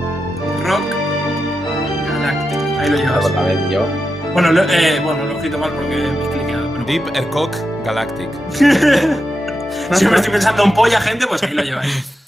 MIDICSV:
0, 0, Header, 1, 13, 480
1, 0, Start_track
1, 0, Key_signature, -1, "minor"
1, 0, Tempo, 839161
1, 227, Time_signature, 6, 3, 24, 8
1, 1674, Tempo, 865801
1, 3594, Tempo, 940439
1, 4074, Tempo, 996678
1, 5935, End_track
2, 0, Start_track
2, 0, Title_t, "Violin section"
2, 0, Program_c, 0, 48
2, 227, Note_on_c, 0, 86, 102
2, 926, Note_off_c, 0, 86, 0
2, 946, Note_on_c, 0, 88, 99
2, 1068, Note_off_c, 0, 88, 0
2, 1072, Note_on_c, 0, 91, 95
2, 1190, Note_on_c, 0, 89, 90
2, 1192, Note_off_c, 0, 91, 0
2, 1425, Note_on_c, 0, 91, 86
2, 1432, Note_off_c, 0, 89, 0
2, 1670, Note_on_c, 0, 93, 92
2, 1671, Note_off_c, 0, 91, 0
2, 1910, Note_off_c, 0, 93, 0
2, 1913, Note_on_c, 0, 91, 92
2, 2151, Note_on_c, 0, 86, 86
2, 2154, Note_off_c, 0, 91, 0
2, 2391, Note_off_c, 0, 86, 0
2, 2405, Note_on_c, 0, 88, 85
2, 3114, Note_off_c, 0, 88, 0
2, 3115, Note_on_c, 0, 86, 85
2, 3819, Note_off_c, 0, 86, 0
2, 3837, Note_on_c, 0, 85, 73
2, 4073, Note_off_c, 0, 85, 0
2, 4083, Note_on_c, 0, 81, 62
2, 4313, Note_off_c, 0, 81, 0
2, 4317, Note_on_c, 0, 85, 56
2, 4551, Note_on_c, 0, 86, 54
2, 4554, Note_off_c, 0, 85, 0
2, 5736, Note_off_c, 0, 86, 0
2, 5935, End_track
3, 0, Start_track
3, 0, Title_t, "Violin section"
3, 0, Program_c, 1, 48
3, 0, Note_on_c, 1, 81, 86
3, 220, Note_off_c, 1, 81, 0
3, 242, Note_on_c, 1, 82, 96
3, 942, Note_off_c, 1, 82, 0
3, 957, Note_on_c, 1, 79, 78
3, 1679, Note_off_c, 1, 79, 0
3, 1683, Note_on_c, 1, 76, 79
3, 2387, Note_off_c, 1, 76, 0
3, 2401, Note_on_c, 1, 76, 65
3, 3097, Note_off_c, 1, 76, 0
3, 3120, Note_on_c, 1, 77, 62
3, 3352, Note_off_c, 1, 77, 0
3, 3352, Note_on_c, 1, 79, 57
3, 3596, Note_off_c, 1, 79, 0
3, 3598, Note_on_c, 1, 77, 53
3, 3832, Note_off_c, 1, 77, 0
3, 3832, Note_on_c, 1, 76, 56
3, 4551, Note_off_c, 1, 76, 0
3, 4551, Note_on_c, 1, 77, 46
3, 5615, Note_off_c, 1, 77, 0
3, 5935, End_track
4, 0, Start_track
4, 0, Title_t, "Flute"
4, 0, Program_c, 2, 73
4, 230, Note_on_c, 2, 74, 95
4, 961, Note_on_c, 2, 76, 90
4, 970, Note_off_c, 2, 74, 0
4, 1071, Note_off_c, 2, 76, 0
4, 1074, Note_on_c, 2, 79, 82
4, 1196, Note_on_c, 2, 77, 86
4, 1204, Note_off_c, 2, 79, 0
4, 1434, Note_on_c, 2, 79, 89
4, 1442, Note_off_c, 2, 77, 0
4, 1672, Note_on_c, 2, 81, 85
4, 1681, Note_off_c, 2, 79, 0
4, 1914, Note_on_c, 2, 79, 74
4, 1922, Note_off_c, 2, 81, 0
4, 2153, Note_on_c, 2, 74, 73
4, 2161, Note_off_c, 2, 79, 0
4, 2398, Note_on_c, 2, 76, 77
4, 2406, Note_off_c, 2, 74, 0
4, 3110, Note_off_c, 2, 76, 0
4, 3113, Note_on_c, 2, 74, 75
4, 3671, Note_off_c, 2, 74, 0
4, 3836, Note_on_c, 2, 73, 62
4, 4077, Note_on_c, 2, 69, 56
4, 4084, Note_off_c, 2, 73, 0
4, 4315, Note_on_c, 2, 73, 50
4, 4322, Note_off_c, 2, 69, 0
4, 4553, Note_off_c, 2, 73, 0
4, 4559, Note_on_c, 2, 74, 53
4, 5740, Note_off_c, 2, 74, 0
4, 5935, End_track
5, 0, Start_track
5, 0, Title_t, "Cor anglais"
5, 0, Program_c, 3, 69
5, 7, Note_on_c, 3, 72, 59
5, 99, Note_off_c, 3, 72, 0
5, 228, Note_on_c, 3, 74, 75
5, 320, Note_off_c, 3, 74, 0
5, 467, Note_on_c, 3, 74, 63
5, 559, Note_off_c, 3, 74, 0
5, 700, Note_on_c, 3, 74, 62
5, 791, Note_off_c, 3, 74, 0
5, 943, Note_on_c, 3, 74, 60
5, 1034, Note_off_c, 3, 74, 0
5, 1189, Note_on_c, 3, 74, 59
5, 1281, Note_off_c, 3, 74, 0
5, 1431, Note_on_c, 3, 74, 59
5, 1523, Note_off_c, 3, 74, 0
5, 1668, Note_on_c, 3, 69, 74
5, 1757, Note_off_c, 3, 69, 0
5, 1900, Note_on_c, 3, 69, 59
5, 1988, Note_off_c, 3, 69, 0
5, 2151, Note_on_c, 3, 69, 59
5, 2240, Note_off_c, 3, 69, 0
5, 2393, Note_on_c, 3, 69, 54
5, 2481, Note_off_c, 3, 69, 0
5, 2635, Note_on_c, 3, 69, 55
5, 2724, Note_off_c, 3, 69, 0
5, 2869, Note_on_c, 3, 69, 52
5, 2957, Note_off_c, 3, 69, 0
5, 3104, Note_on_c, 3, 69, 65
5, 3807, Note_off_c, 3, 69, 0
5, 3831, Note_on_c, 3, 69, 47
5, 4536, Note_off_c, 3, 69, 0
5, 4554, Note_on_c, 3, 69, 48
5, 5805, Note_off_c, 3, 69, 0
5, 5935, End_track
6, 0, Start_track
6, 0, Title_t, "Cello section"
6, 0, Program_c, 4, 48
6, 225, Note_on_c, 4, 62, 93
6, 925, Note_off_c, 4, 62, 0
6, 950, Note_on_c, 4, 64, 93
6, 1068, Note_on_c, 4, 67, 84
6, 1070, Note_off_c, 4, 64, 0
6, 1190, Note_off_c, 4, 67, 0
6, 1194, Note_on_c, 4, 65, 87
6, 1433, Note_on_c, 4, 67, 81
6, 1434, Note_off_c, 4, 65, 0
6, 1671, Note_off_c, 4, 67, 0
6, 1676, Note_on_c, 4, 69, 84
6, 1913, Note_off_c, 4, 69, 0
6, 1913, Note_on_c, 4, 67, 85
6, 2155, Note_off_c, 4, 67, 0
6, 2156, Note_on_c, 4, 62, 79
6, 2394, Note_off_c, 4, 62, 0
6, 2408, Note_on_c, 4, 64, 70
6, 3115, Note_off_c, 4, 64, 0
6, 3115, Note_on_c, 4, 62, 81
6, 3819, Note_off_c, 4, 62, 0
6, 3837, Note_on_c, 4, 61, 66
6, 4077, Note_off_c, 4, 61, 0
6, 4078, Note_on_c, 4, 57, 54
6, 4311, Note_off_c, 4, 57, 0
6, 4313, Note_on_c, 4, 61, 50
6, 4552, Note_off_c, 4, 61, 0
6, 4554, Note_on_c, 4, 62, 51
6, 5737, Note_off_c, 4, 62, 0
6, 5935, End_track
7, 0, Start_track
7, 0, Title_t, "French horn section"
7, 0, Program_c, 5, 60
7, 239, Note_on_c, 5, 62, 87
7, 932, Note_off_c, 5, 62, 0
7, 949, Note_on_c, 5, 64, 86
7, 1070, Note_off_c, 5, 64, 0
7, 1071, Note_on_c, 5, 67, 77
7, 1191, Note_off_c, 5, 67, 0
7, 1198, Note_on_c, 5, 65, 85
7, 1434, Note_on_c, 5, 67, 89
7, 1436, Note_off_c, 5, 65, 0
7, 1671, Note_off_c, 5, 67, 0
7, 1676, Note_on_c, 5, 69, 82
7, 1910, Note_on_c, 5, 67, 81
7, 1912, Note_off_c, 5, 69, 0
7, 2153, Note_off_c, 5, 67, 0
7, 2162, Note_on_c, 5, 62, 81
7, 2398, Note_on_c, 5, 64, 69
7, 2402, Note_off_c, 5, 62, 0
7, 3096, Note_off_c, 5, 64, 0
7, 3113, Note_on_c, 5, 62, 74
7, 3818, Note_off_c, 5, 62, 0
7, 3826, Note_on_c, 5, 61, 59
7, 4005, Note_off_c, 5, 61, 0
7, 4079, Note_on_c, 5, 57, 50
7, 4307, Note_off_c, 5, 57, 0
7, 4312, Note_on_c, 5, 61, 51
7, 4547, Note_off_c, 5, 61, 0
7, 4550, Note_on_c, 5, 62, 49
7, 5755, Note_off_c, 5, 62, 0
7, 5935, End_track
8, 0, Start_track
8, 0, Title_t, "Clarinet"
8, 0, Program_c, 6, 71
8, 3, Note_on_c, 6, 65, 64
8, 95, Note_off_c, 6, 65, 0
8, 240, Note_on_c, 6, 62, 68
8, 331, Note_off_c, 6, 62, 0
8, 470, Note_on_c, 6, 62, 62
8, 562, Note_off_c, 6, 62, 0
8, 713, Note_on_c, 6, 62, 60
8, 804, Note_off_c, 6, 62, 0
8, 956, Note_on_c, 6, 62, 65
8, 1047, Note_off_c, 6, 62, 0
8, 1201, Note_on_c, 6, 62, 66
8, 1293, Note_off_c, 6, 62, 0
8, 1438, Note_on_c, 6, 62, 60
8, 1530, Note_off_c, 6, 62, 0
8, 1677, Note_on_c, 6, 61, 66
8, 1766, Note_off_c, 6, 61, 0
8, 1911, Note_on_c, 6, 61, 60
8, 2000, Note_off_c, 6, 61, 0
8, 2154, Note_on_c, 6, 61, 60
8, 2243, Note_off_c, 6, 61, 0
8, 2392, Note_on_c, 6, 61, 59
8, 2480, Note_off_c, 6, 61, 0
8, 2641, Note_on_c, 6, 61, 56
8, 2729, Note_off_c, 6, 61, 0
8, 2880, Note_on_c, 6, 61, 55
8, 2969, Note_off_c, 6, 61, 0
8, 3117, Note_on_c, 6, 62, 63
8, 3839, Note_on_c, 6, 64, 54
8, 3846, Note_off_c, 6, 62, 0
8, 4552, Note_off_c, 6, 64, 0
8, 4555, Note_on_c, 6, 62, 44
8, 5026, Note_off_c, 6, 62, 0
8, 5037, Note_on_c, 6, 76, 57
8, 5272, Note_on_c, 6, 77, 53
8, 5279, Note_off_c, 6, 76, 0
8, 5935, Note_off_c, 6, 77, 0
8, 5935, End_track
9, 0, Start_track
9, 0, Title_t, "Harp"
9, 0, Program_c, 7, 46
9, 0, Note_on_c, 7, 41, 68
9, 0, Note_on_c, 7, 60, 54
9, 0, Note_on_c, 7, 65, 57
9, 0, Note_on_c, 7, 69, 56
9, 132, Note_on_c, 7, 43, 66
9, 158, Note_on_c, 7, 58, 56
9, 183, Note_on_c, 7, 62, 55
9, 194, Note_off_c, 7, 41, 0
9, 209, Note_off_c, 7, 60, 0
9, 210, Note_on_c, 7, 67, 54
9, 220, Note_off_c, 7, 65, 0
9, 233, Note_off_c, 7, 69, 0
9, 1570, Note_off_c, 7, 43, 0
9, 1577, Note_on_c, 7, 43, 65
9, 1600, Note_on_c, 7, 57, 51
9, 1627, Note_on_c, 7, 61, 54
9, 1655, Note_on_c, 7, 64, 51
9, 1660, Note_off_c, 7, 58, 0
9, 1673, Note_off_c, 7, 62, 0
9, 2417, Note_off_c, 7, 67, 0
9, 3017, Note_on_c, 7, 41, 53
9, 3036, Note_off_c, 7, 57, 0
9, 3042, Note_on_c, 7, 57, 45
9, 3070, Note_on_c, 7, 62, 45
9, 3081, Note_off_c, 7, 43, 0
9, 3094, Note_on_c, 7, 65, 48
9, 3105, Note_off_c, 7, 61, 0
9, 3119, Note_off_c, 7, 64, 0
9, 3740, Note_on_c, 7, 45, 50
9, 3760, Note_off_c, 7, 57, 0
9, 3766, Note_on_c, 7, 57, 39
9, 3790, Note_on_c, 7, 64, 40
9, 3807, Note_off_c, 7, 41, 0
9, 3814, Note_on_c, 7, 67, 37
9, 3831, Note_off_c, 7, 62, 0
9, 3842, Note_off_c, 7, 65, 0
9, 4470, Note_on_c, 7, 50, 38
9, 4487, Note_off_c, 7, 57, 0
9, 4493, Note_on_c, 7, 57, 33
9, 4512, Note_on_c, 7, 62, 32
9, 4527, Note_off_c, 7, 45, 0
9, 4537, Note_on_c, 7, 65, 33
9, 4550, Note_off_c, 7, 64, 0
9, 4562, Note_off_c, 7, 67, 0
9, 5935, Note_off_c, 7, 50, 0
9, 5935, Note_off_c, 7, 57, 0
9, 5935, Note_off_c, 7, 62, 0
9, 5935, Note_off_c, 7, 65, 0
9, 5935, End_track
10, 0, Start_track
10, 0, Title_t, "Bassoon"
10, 0, Program_c, 8, 70
10, 9, Note_on_c, 8, 57, 63
10, 100, Note_off_c, 8, 57, 0
10, 238, Note_on_c, 8, 58, 70
10, 329, Note_off_c, 8, 58, 0
10, 475, Note_on_c, 8, 58, 61
10, 567, Note_off_c, 8, 58, 0
10, 718, Note_on_c, 8, 58, 61
10, 809, Note_off_c, 8, 58, 0
10, 954, Note_on_c, 8, 58, 67
10, 1045, Note_off_c, 8, 58, 0
10, 1193, Note_on_c, 8, 58, 59
10, 1284, Note_off_c, 8, 58, 0
10, 1442, Note_on_c, 8, 58, 59
10, 1534, Note_off_c, 8, 58, 0
10, 1684, Note_on_c, 8, 57, 66
10, 1772, Note_off_c, 8, 57, 0
10, 1915, Note_on_c, 8, 57, 58
10, 2004, Note_off_c, 8, 57, 0
10, 2161, Note_on_c, 8, 57, 59
10, 2250, Note_off_c, 8, 57, 0
10, 2402, Note_on_c, 8, 57, 63
10, 2491, Note_off_c, 8, 57, 0
10, 2642, Note_on_c, 8, 57, 55
10, 2731, Note_off_c, 8, 57, 0
10, 2885, Note_on_c, 8, 57, 53
10, 2974, Note_off_c, 8, 57, 0
10, 3117, Note_on_c, 8, 57, 58
10, 3813, Note_off_c, 8, 57, 0
10, 3839, Note_on_c, 8, 55, 54
10, 4540, Note_off_c, 8, 55, 0
10, 4557, Note_on_c, 8, 53, 41
10, 5807, Note_off_c, 8, 53, 0
10, 5935, End_track
11, 0, Start_track
11, 0, Title_t, "Viola section"
11, 0, Program_c, 10, 48
11, 3, Note_on_c, 10, 65, 60
11, 5, Note_on_c, 10, 60, 57
11, 107, Note_off_c, 10, 65, 0
11, 108, Note_off_c, 10, 60, 0
11, 115, Note_on_c, 10, 69, 63
11, 116, Note_on_c, 10, 57, 62
11, 223, Note_on_c, 10, 70, 72
11, 226, Note_on_c, 10, 50, 70
11, 229, Note_off_c, 10, 57, 0
11, 229, Note_off_c, 10, 69, 0
11, 335, Note_off_c, 10, 50, 0
11, 337, Note_on_c, 10, 55, 63
11, 455, Note_on_c, 10, 58, 65
11, 459, Note_off_c, 10, 55, 0
11, 573, Note_on_c, 10, 62, 66
11, 579, Note_off_c, 10, 58, 0
11, 700, Note_off_c, 10, 62, 0
11, 700, Note_on_c, 10, 58, 64
11, 824, Note_off_c, 10, 58, 0
11, 825, Note_on_c, 10, 55, 62
11, 947, Note_off_c, 10, 55, 0
11, 951, Note_on_c, 10, 50, 70
11, 1071, Note_off_c, 10, 50, 0
11, 1076, Note_on_c, 10, 55, 68
11, 1187, Note_on_c, 10, 58, 65
11, 1194, Note_off_c, 10, 55, 0
11, 1309, Note_off_c, 10, 58, 0
11, 1311, Note_on_c, 10, 62, 63
11, 1432, Note_off_c, 10, 62, 0
11, 1443, Note_on_c, 10, 58, 61
11, 1557, Note_on_c, 10, 55, 62
11, 1559, Note_off_c, 10, 58, 0
11, 1650, Note_off_c, 10, 70, 0
11, 1677, Note_off_c, 10, 55, 0
11, 1678, Note_on_c, 10, 52, 67
11, 1680, Note_on_c, 10, 69, 72
11, 1786, Note_off_c, 10, 52, 0
11, 1795, Note_on_c, 10, 55, 59
11, 1913, Note_off_c, 10, 55, 0
11, 1918, Note_on_c, 10, 57, 59
11, 2035, Note_off_c, 10, 57, 0
11, 2039, Note_on_c, 10, 61, 58
11, 2151, Note_on_c, 10, 57, 59
11, 2157, Note_off_c, 10, 61, 0
11, 2274, Note_off_c, 10, 57, 0
11, 2277, Note_on_c, 10, 55, 59
11, 2398, Note_off_c, 10, 55, 0
11, 2403, Note_on_c, 10, 52, 64
11, 2521, Note_off_c, 10, 52, 0
11, 2521, Note_on_c, 10, 55, 58
11, 2639, Note_off_c, 10, 55, 0
11, 2642, Note_on_c, 10, 57, 57
11, 2759, Note_off_c, 10, 57, 0
11, 2766, Note_on_c, 10, 61, 62
11, 2877, Note_on_c, 10, 57, 58
11, 2879, Note_off_c, 10, 61, 0
11, 2990, Note_on_c, 10, 55, 57
11, 2993, Note_off_c, 10, 57, 0
11, 3107, Note_on_c, 10, 50, 58
11, 3109, Note_off_c, 10, 55, 0
11, 3218, Note_off_c, 10, 50, 0
11, 3233, Note_on_c, 10, 53, 51
11, 3347, Note_on_c, 10, 57, 54
11, 3350, Note_off_c, 10, 53, 0
11, 3469, Note_off_c, 10, 57, 0
11, 3472, Note_on_c, 10, 53, 50
11, 3595, Note_off_c, 10, 53, 0
11, 3598, Note_on_c, 10, 50, 51
11, 3713, Note_off_c, 10, 50, 0
11, 3714, Note_on_c, 10, 53, 47
11, 3812, Note_off_c, 10, 69, 0
11, 3832, Note_off_c, 10, 53, 0
11, 3842, Note_on_c, 10, 49, 52
11, 3845, Note_on_c, 10, 67, 54
11, 3949, Note_off_c, 10, 49, 0
11, 3963, Note_on_c, 10, 52, 47
11, 4079, Note_off_c, 10, 52, 0
11, 4089, Note_on_c, 10, 55, 44
11, 4198, Note_off_c, 10, 55, 0
11, 4204, Note_on_c, 10, 57, 45
11, 4316, Note_off_c, 10, 57, 0
11, 4325, Note_on_c, 10, 55, 40
11, 4437, Note_off_c, 10, 55, 0
11, 4446, Note_on_c, 10, 52, 41
11, 4559, Note_off_c, 10, 52, 0
11, 4569, Note_on_c, 10, 50, 42
11, 4673, Note_off_c, 10, 50, 0
11, 4680, Note_on_c, 10, 53, 36
11, 4797, Note_off_c, 10, 53, 0
11, 4807, Note_on_c, 10, 57, 39
11, 4921, Note_off_c, 10, 57, 0
11, 4926, Note_on_c, 10, 53, 37
11, 5040, Note_off_c, 10, 53, 0
11, 5050, Note_on_c, 10, 50, 36
11, 5161, Note_off_c, 10, 50, 0
11, 5178, Note_on_c, 10, 53, 34
11, 5260, Note_off_c, 10, 67, 0
11, 5285, Note_off_c, 10, 53, 0
11, 5291, Note_on_c, 10, 65, 39
11, 5294, Note_on_c, 10, 57, 36
11, 5402, Note_off_c, 10, 57, 0
11, 5420, Note_on_c, 10, 53, 33
11, 5526, Note_off_c, 10, 53, 0
11, 5536, Note_on_c, 10, 50, 33
11, 5645, Note_off_c, 10, 50, 0
11, 5648, Note_on_c, 10, 53, 35
11, 5762, Note_off_c, 10, 53, 0
11, 5771, Note_on_c, 10, 57, 35
11, 5882, Note_on_c, 10, 53, 34
11, 5883, Note_off_c, 10, 57, 0
11, 5896, Note_off_c, 10, 65, 0
11, 5935, Note_off_c, 10, 53, 0
11, 5935, End_track
12, 0, Start_track
12, 0, Title_t, "Double bass section"
12, 0, Program_c, 11, 48
12, 0, Note_on_c, 11, 29, 75
12, 218, Note_off_c, 11, 29, 0
12, 235, Note_on_c, 11, 31, 83
12, 831, Note_off_c, 11, 31, 0
12, 955, Note_on_c, 11, 38, 74
12, 1557, Note_off_c, 11, 38, 0
12, 1677, Note_on_c, 11, 31, 75
12, 2277, Note_off_c, 11, 31, 0
12, 2404, Note_on_c, 11, 31, 73
12, 2995, Note_off_c, 11, 31, 0
12, 3116, Note_on_c, 11, 29, 63
12, 3714, Note_off_c, 11, 29, 0
12, 3837, Note_on_c, 11, 33, 57
12, 4432, Note_off_c, 11, 33, 0
12, 4551, Note_on_c, 11, 38, 45
12, 5153, Note_off_c, 11, 38, 0
12, 5280, Note_on_c, 11, 33, 45
12, 5879, Note_off_c, 11, 33, 0
12, 5935, End_track
13, 0, Start_track
13, 0, Title_t, "Tuba"
13, 0, Program_c, 12, 58
13, 0, Note_on_c, 12, 29, 80
13, 214, Note_off_c, 12, 29, 0
13, 236, Note_on_c, 12, 31, 85
13, 832, Note_off_c, 12, 31, 0
13, 953, Note_on_c, 12, 38, 87
13, 1556, Note_off_c, 12, 38, 0
13, 1673, Note_on_c, 12, 31, 87
13, 2275, Note_off_c, 12, 31, 0
13, 2400, Note_on_c, 12, 31, 77
13, 2993, Note_off_c, 12, 31, 0
13, 3114, Note_on_c, 12, 29, 75
13, 3713, Note_off_c, 12, 29, 0
13, 3836, Note_on_c, 12, 33, 55
13, 4432, Note_off_c, 12, 33, 0
13, 4549, Note_on_c, 12, 38, 49
13, 5152, Note_off_c, 12, 38, 0
13, 5275, Note_on_c, 12, 33, 43
13, 5876, Note_off_c, 12, 33, 0
13, 5935, End_track
0, 0, End_of_file